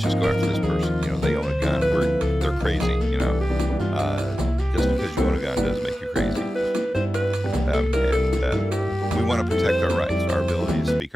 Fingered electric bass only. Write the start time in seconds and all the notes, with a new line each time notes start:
Already playing: G#2
0.63 D#2
1.22 D2
2.21 C#2
2.61 C#2
2.81 C2
3.79 G2
4.38 C2
4.78 C2
5.17 C2
5.56 G1
6.16 G1
6.95 G2
7.54 C2
8.52 G2
8.91 G2
9.11 F2
10.09 F2
10.68 D#2